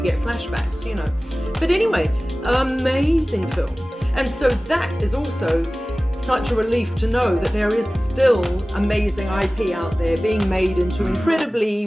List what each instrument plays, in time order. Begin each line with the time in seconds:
Already playing: ambient pad F3 D4 C6 E6, analog synth pad C5 E5 D6
0.08 sub bass D2, synth stab A3 D4 E4 F4 C5, synth arpeggio sound C4, kick, closed hi-hat
0.23 synth arpeggio sound C4, closed hi-hat
0.33 synth arpeggio sound C4, open hi-hat
0.48 sub bass C2, synth arpeggio sound F4
0.57 synth arpeggio sound C4, kick, clap, closed hi-hat
0.72 synth arpeggio sound A4, closed hi-hat
0.82 sub bass A1, synth arpeggio sound F4, open hi-hat
0.97 synth arpeggio sound E4, closed hi-hat
1.07 synth arpeggio sound C4, kick, closed hi-hat
1.22 synth arpeggio sound C4, closed hi-hat
1.31 synth stab A3 D4 E4 F4 C5, synth arpeggio sound C4, open hi-hat
1.46 sub bass D1, synth arpeggio sound A4
1.56 synth arpeggio sound C4, kick, clap, closed hi-hat
1.70 synth stab A3 D4 E4 F4 D5, synth arpeggio sound E4, closed hi-hat
1.80 synth arpeggio sound C4, open hi-hat
1.95 sub bass D2, synth arpeggio sound F4
2.04 sub bass A#1, synth stab A#3 C#4 F4 G#4 C5, synth arpeggio sound C4, ambient pad C#4, analog synth pad C#4 A#4 G#5 C6, kick, closed hi-hat
2.20 synth arpeggio sound C4, closed hi-hat
2.30 synth arpeggio sound C4, open hi-hat
2.44 sub bass G#1, synth arpeggio sound G#4
2.49 ambient pad A#4 G#5
2.54 synth arpeggio sound C4, kick, clap, closed hi-hat
2.69 synth arpeggio sound A#4, open hi-hat
2.79 sub bass F2, synth arpeggio sound G#4, open hi-hat
2.94 synth arpeggio sound F4, closed hi-hat
3.03 synth arpeggio sound C4, kick, closed hi-hat
3.18 synth arpeggio sound C4, open hi-hat
3.28 synth arpeggio sound G#4, open hi-hat
3.43 sub bass A#2, synth stab A#3 C#4 F4 G#4 C5, synth arpeggio sound C4
3.52 sub bass A#1, synth arpeggio sound C#4, kick, clap, closed hi-hat
3.67 sub bass D#2, synth arpeggio sound C4, closed hi-hat
3.77 sub bass F2, synth arpeggio sound A#4, open hi-hat
3.92 synth arpeggio sound C5
4.01 sub bass A#1, synth stab A#3 C#4 F4 G#4 C5, synth arpeggio sound C4, kick, closed hi-hat
4.17 synth arpeggio sound C4, closed hi-hat
4.26 synth arpeggio sound C4, open hi-hat
4.41 sub bass G#1, synth arpeggio sound G#4
4.51 synth arpeggio sound C4, kick, clap, closed hi-hat
4.66 synth arpeggio sound A#4, closed hi-hat
4.75 sub bass F2, synth arpeggio sound G#4, open hi-hat
4.90 synth arpeggio sound F4, closed hi-hat
5.00 synth arpeggio sound C4, kick, closed hi-hat
5.15 synth arpeggio sound C4, closed hi-hat
5.24 synth stab A#3 C#4 F4 G#4 C5, synth arpeggio sound C4, open hi-hat
5.40 sub bass A#2, synth arpeggio sound C#5
5.49 synth arpeggio sound C4, kick, clap, closed hi-hat
5.64 synth stab A#3 C#4 F4 G#4 C#5, synth arpeggio sound F4, closed hi-hat
5.74 synth arpeggio sound C4, open hi-hat
5.89 sub bass A#1, synth arpeggio sound G#4
5.98 sub bass A#1, synth stab A#3 C#4 F4 G#4 C5, synth arpeggio sound C4, kick, closed hi-hat
6.13 synth arpeggio sound C4, closed hi-hat
6.23 synth arpeggio sound C4, open hi-hat
6.38 sub bass G#1, synth arpeggio sound G#4
6.48 synth arpeggio sound C4, kick, clap, closed hi-hat
6.63 synth arpeggio sound A#4, open hi-hat
6.72 sub bass F2, analog synth pad G#3 F5 G5 C6, ambient pad D#4, synth arpeggio sound G4, open hi-hat
6.87 synth arpeggio sound F4, closed hi-hat
6.97 synth arpeggio sound C4, kick, closed hi-hat
7.12 synth arpeggio sound C4, open hi-hat
7.18 ambient pad G#3 F5, synth stab G#3 D#4 F4 G4 C5, synth arpeggio sound C4, open hi-hat
7.36 sub bass F1, synth arpeggio sound D#5
7.46 synth arpeggio sound C4, kick, clap, closed hi-hat
7.60 synth stab G#3 D#4 F4 G4 D5, synth arpeggio sound F4, closed hi-hat
7.71 synth arpeggio sound C4, open hi-hat
7.85 sub bass F2, synth arpeggio sound G4
7.94 sub bass F2, synth stab G#3 D#4 F4 G4 C5, synth arpeggio sound C4, kick, closed hi-hat
8.10 synth arpeggio sound C4, closed hi-hat
8.20 synth arpeggio sound C4, open hi-hat
8.35 sub bass D#2, synth arpeggio sound G4
8.44 synth arpeggio sound C4, kick, clap, closed hi-hat
8.59 synth arpeggio sound G#4, closed hi-hat
8.69 sub bass C2, synth arpeggio sound G4, open hi-hat
8.84 synth arpeggio sound F4, closed hi-hat
8.93 synth arpeggio sound C4, kick, closed hi-hat
9.08 synth arpeggio sound C4, closed hi-hat
9.18 synth stab G#3 D#4 F4 G4 C5, synth arpeggio sound C4, open hi-hat
9.33 sub bass F1, synth arpeggio sound D#5
9.43 synth arpeggio sound C4, kick, clap, closed hi-hat
9.57 synth stab G#3 D#4 F4 G4 D5, synth arpeggio sound F4, closed hi-hat
9.67 synth arpeggio sound C4, open hi-hat
9.82 sub bass F2, synth arpeggio sound G4
9.91 sub bass F2, synth stab G#3 D#4 F4 G4 C5, synth arpeggio sound C4, kick, closed hi-hat
10.07 synth arpeggio sound C4, closed hi-hat
10.16 synth arpeggio sound C4, open hi-hat
10.31 sub bass D#2, synth arpeggio sound G4
10.41 synth arpeggio sound C4, kick, clap, closed hi-hat
10.56 synth arpeggio sound G#4, open hi-hat
10.66 sub bass C2, synth arpeggio sound G4, open hi-hat
10.81 synth arpeggio sound F4, closed hi-hat
10.90 synth arpeggio sound C4, closed hi-hat
11.05 sub bass F1, synth arpeggio sound C4, open hi-hat
11.15 sub bass F2, synth arpeggio sound D#5, open hi-hat
11.29 synth stab G#3 D#4 F4 G4 C5, synth arpeggio sound G#4, closed hi-hat
11.39 synth arpeggio sound G4, clap, closed hi-hat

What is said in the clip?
get flashbacks, you know. But anyway, amazing film. And so that is also such a relief to know that there is still amazing IP out there being made into incredibly